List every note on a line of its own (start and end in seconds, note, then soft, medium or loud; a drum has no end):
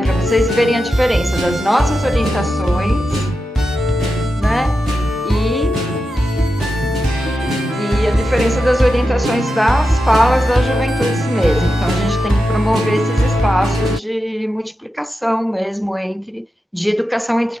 0.05 0.24 A1 medium
0.05 0.47 A2 medium
0.05 0.47 E3 medium
0.05 0.47 F#3 medium
0.05 0.48 A3 medium
0.05 0.48 C#4 medium
0.05 0.49 A4 medium
0.05 0.26 C#5 medium
0.05 kick medium
0.05 open hi-hat soft
0.26 0.85 E2 medium
0.26 0.47 E5 medium
0.38 kick medium
0.48 0.70 A2 medium
0.48 0.70 E3 medium
0.48 0.70 F#3 medium
0.48 0.70 A3 medium
0.48 0.69 C#4 medium
0.48 0.68 A4 medium
0.48 0.92 F#5 medium
0.48 snare loud
0.48 open hi-hat soft
0.69 0.91 F#3 soft
0.69 0.92 A3 soft
0.69 0.92 C#4 soft
0.69 0.92 A4 soft
0.90 1.12 F1 medium
0.90 1.14 F3 medium
0.90 1.14 C4 soft
0.90 1.13 F4 medium
0.90 1.12 A4 medium
0.90 1.76 F5 medium
0.90 kick medium
0.90 open hi-hat soft
1.13 1.34 C2 medium
1.13 1.34 C4 soft
1.13 1.34 F4 soft
1.13 1.34 A4 soft
1.13 kick medium
1.34 1.56 F1 medium
1.34 1.77 F3 medium
1.34 1.78 C4 medium
1.34 1.78 F4 medium
1.34 1.79 A4 medium
1.34 snare medium
1.34 open hi-hat soft
1.75 2.21 G3 medium
1.75 2.21 B3 medium
1.75 2.19 E5 medium
1.79 1.99 G1 medium
1.79 2.23 D4 medium
1.79 2.23 A4 medium
1.79 kick loud
1.79 open hi-hat soft
2.03 2.61 D2 medium
2.13 kick medium
2.18 2.63 D5 medium
2.22 2.45 G3 medium
2.22 2.45 B3 medium
2.22 2.45 D4 medium
2.22 2.44 A4 medium
2.22 snare medium
2.22 open hi-hat soft
2.45 2.65 B3 soft
2.45 2.66 D4 soft
2.45 2.66 A4 medium
2.63 2.89 G3 medium
2.63 2.89 B3 medium
2.63 2.88 D4 medium
2.63 3.27 D5 medium
2.67 2.87 G2 medium
2.67 2.87 A4 medium
2.67 kick medium
2.67 open hi-hat soft
2.89 3.09 D2 medium
2.89 3.09 B3 soft
2.89 3.10 D4 soft
2.89 3.10 A4 soft
2.89 kick medium
3.10 3.30 G1 medium
3.10 3.54 G3 medium
3.10 3.54 B3 medium
3.10 3.55 D4 medium
3.10 3.56 A4 medium
3.10 snare loud
3.10 open hi-hat soft
3.55 3.75 D2 medium
3.55 3.98 D3 medium
3.55 3.99 F#3 medium
3.55 4.00 A3 medium
3.55 3.99 D4 medium
3.55 4.00 A4 medium
3.55 3.78 F#5 medium
3.55 kick loud
3.55 open hi-hat soft
3.76 4.36 A1 medium
3.76 4.41 E5 medium
3.89 kick medium
4.00 4.21 D3 medium
4.00 4.21 F#3 medium
4.00 4.21 A3 medium
4.00 4.20 D4 medium
4.00 4.19 A4 medium
4.00 snare loud
4.00 open hi-hat soft
4.20 4.42 A3 soft
4.20 4.43 D4 soft
4.20 4.43 A4 soft
4.42 4.62 D3 medium
4.42 4.65 F#3 medium
4.42 4.65 A3 medium
4.42 4.64 D4 medium
4.42 4.63 A4 medium
4.42 4.83 D5 medium
4.42 kick medium
4.42 open hi-hat soft
4.64 4.84 A1 medium
4.64 4.85 A3 soft
4.64 4.86 D4 soft
4.64 4.86 A4 soft
4.64 kick medium
4.85 5.06 A#1 medium
4.85 5.29 D3 medium
4.85 5.29 F#3 medium
4.85 5.29 A3 medium
4.85 5.29 D4 medium
4.85 5.29 A4 medium
4.85 5.27 D5 medium
4.85 snare medium
4.85 open hi-hat soft
5.29 5.50 A1 medium
5.29 5.72 A2 medium
5.29 5.72 E3 medium
5.29 5.73 A3 medium
5.29 5.73 C#4 medium
5.29 5.73 E4 medium
5.29 5.74 A4 medium
5.29 6.17 C#5 medium
5.29 kick loud
5.29 open hi-hat soft
5.52 6.11 E2 medium
5.63 kick medium
5.73 5.96 A2 medium
5.73 5.96 E3 medium
5.73 5.95 A3 medium
5.73 5.94 C#4 medium
5.73 5.94 E4 medium
5.73 5.93 A4 medium
5.73 snare loud
5.73 open hi-hat soft
5.94 6.15 A3 soft
5.94 6.15 C#4 soft
5.94 6.15 E4 soft
5.94 6.16 A4 medium
6.16 6.37 A2 medium
6.16 6.38 A3 medium
6.16 6.37 C#4 medium
6.16 6.36 E4 medium
6.16 6.35 A4 medium
6.16 6.58 B4 medium
6.16 kick medium
6.16 open hi-hat soft
6.36 6.59 G1 medium
6.36 6.59 A3 soft
6.36 6.59 C#4 soft
6.36 6.59 E4 medium
6.36 6.60 A4 medium
6.36 kick medium
6.59 6.81 A1 medium
6.59 7.03 A2 medium
6.59 7.02 E3 medium
6.59 7.03 A3 medium
6.59 7.04 C#4 medium
6.59 7.04 E4 medium
6.59 7.04 A4 medium
6.59 7.02 A5 medium
6.59 snare loud
6.59 open hi-hat soft
6.82 7.03 B1 medium
6.82 high tom medium
6.94 snare medium
7.04 7.44 C2 medium
7.04 7.26 C3 medium
7.04 7.27 E3 medium
7.04 7.25 G3 medium
7.04 7.25 C4 medium
7.04 7.24 E4 medium
7.04 7.23 C5 medium
7.04 7.36 G5 medium
7.04 kick loud
7.04 crash medium
7.25 7.70 G3 soft
7.25 7.69 C4 soft
7.25 7.69 E4 soft
7.25 7.67 C5 medium
7.39 7.73 G5 medium
7.47 7.87 C3 medium
7.47 7.90 C4 medium
7.47 snare medium
7.47 open hi-hat soft
7.69 7.89 G3 soft
7.69 7.90 C4 soft
7.69 7.90 E4 soft
7.69 7.91 C5 soft
7.69 8.15 E5 medium
7.90 8.71 C2 medium
7.90 8.13 C3 medium
7.90 8.14 E3 medium
7.90 8.13 G3 medium
7.90 8.13 C4 medium
7.90 8.12 E4 medium
7.90 8.11 C5 medium
7.90 kick medium
7.90 open hi-hat soft
8.12 8.59 E3 medium
8.12 8.32 G3 soft
8.12 8.33 C4 soft
8.12 8.34 E4 soft
8.12 8.34 C5 soft
8.12 8.62 E5 medium
8.12 kick medium
8.33 8.78 G3 medium
8.33 8.78 C4 medium
8.33 8.79 E4 medium
8.33 8.79 C5 medium
8.33 open hi-hat soft
8.38 snare loud
8.59 9.91 E3 medium
8.59 9.04 D5 medium
8.79 9.20 C2 medium
8.79 9.02 C3 medium
8.79 9.02 E3 medium
8.79 9.02 G3 medium
8.79 9.02 C4 medium
8.79 9.01 E4 medium
8.79 9.01 C5 medium
8.79 kick loud
8.79 open hi-hat medium
9.02 9.68 G3 soft
9.02 9.68 C4 soft
9.02 9.69 E4 soft
9.02 9.68 C5 soft
9.23 9.63 C3 medium
9.23 9.68 C4 medium
9.23 9.45 C5 medium
9.23 snare loud
9.23 open hi-hat soft
9.47 11.21 E4 medium
9.47 10.13 C5 medium
9.67 10.46 C2 medium
9.67 9.90 C3 medium
9.67 9.90 E3 medium
9.67 9.90 G3 medium
9.67 9.90 C4 medium
9.67 9.89 E4 medium
9.67 9.88 C5 medium
9.67 kick loud
9.67 open hi-hat soft
9.89 10.35 E3 medium
9.89 10.09 G3 soft
9.89 10.09 C4 soft
9.89 10.10 E4 soft
9.89 10.10 C5 soft
9.89 kick medium
10.10 10.33 G3 medium
10.10 10.33 C4 medium
10.10 10.32 E4 medium
10.10 10.31 C5 medium
10.10 10.57 A5 loud
10.10 snare loud
10.10 open hi-hat medium
10.32 11.65 E3 medium
10.32 10.55 G3 soft
10.32 10.55 C4 soft
10.32 10.55 E4 soft
10.32 10.55 C5 soft
10.54 10.95 A1 medium
10.54 10.77 A2 medium
10.54 10.77 E3 medium
10.54 10.77 A3 medium
10.54 10.77 C#4 medium
10.54 10.76 E4 medium
10.54 10.75 A4 medium
10.54 10.87 G5 medium
10.54 kick loud
10.54 open hi-hat medium
10.76 11.22 A3 soft
10.76 11.22 C#4 soft
10.76 11.21 E4 medium
10.76 11.21 A4 medium
10.88 11.24 G5 loud
11.00 11.39 A2 medium
11.00 11.43 C#4 medium
11.00 snare loud
11.00 open hi-hat soft
11.21 11.41 A3 soft
11.21 11.42 C#4 soft
11.21 11.42 E4 soft
11.21 11.42 A4 soft
11.21 11.44 E5 medium
11.42 12.21 A1 medium
11.42 11.65 A2 medium
11.42 11.65 E3 medium
11.42 11.64 A3 medium
11.42 11.64 C#4 medium
11.42 11.63 E4 medium
11.42 11.62 A4 medium
11.42 11.89 F#5 medium
11.42 kick medium
11.42 open hi-hat soft
11.63 12.08 E3 medium
11.63 11.85 A3 soft
11.63 11.86 C#4 soft
11.63 11.87 E4 medium
11.63 11.86 A4 medium
11.63 kick medium
11.86 12.29 A3 medium
11.86 12.30 C#4 medium
11.86 12.30 E4 medium
11.86 12.29 A4 medium
11.86 12.11 E5 medium
11.86 snare loud
11.86 open hi-hat medium
12.09 13.18 E3 medium
12.09 12.29 D5 medium
12.29 12.70 A1 medium
12.29 12.52 A2 medium
12.29 12.52 E3 medium
12.29 12.52 A3 medium
12.29 12.51 C#4 medium
12.29 12.50 E4 medium
12.29 12.49 A4 medium
12.29 13.57 C#5 medium
12.29 kick loud
12.29 open hi-hat medium
12.50 12.96 A3 soft
12.50 12.96 C#4 soft
12.50 12.95 E4 soft
12.50 12.94 A4 medium
12.73 13.13 A2 loud
12.73 13.16 C#4 medium
12.73 snare loud
12.73 open hi-hat medium
12.95 13.18 A3 soft
12.95 13.18 C#4 soft
12.95 13.18 E4 medium
12.95 13.17 A4 medium
13.17 13.96 A1 medium
13.17 13.40 A2 medium
13.17 13.40 E3 medium
13.17 13.40 A3 medium
13.17 13.40 C#4 medium
13.17 13.39 E4 medium
13.17 13.38 A4 medium
13.17 kick loud
13.17 open hi-hat medium
13.40 13.81 E3 medium
13.40 13.60 A3 soft
13.40 13.61 C#4 soft
13.40 13.61 E4 medium
13.40 13.61 A4 medium
13.40 kick medium
13.61 13.83 A3 medium
13.61 13.83 C#4 medium
13.61 13.82 E4 medium
13.61 13.82 A4 medium
13.61 snare medium
13.73 snare medium
13.82 14.01 E3 medium
13.82 14.01 A3 soft
13.82 14.01 C#4 soft
13.82 14.01 E4 soft
13.82 14.01 A4 medium
13.82 snare medium
13.95 snare medium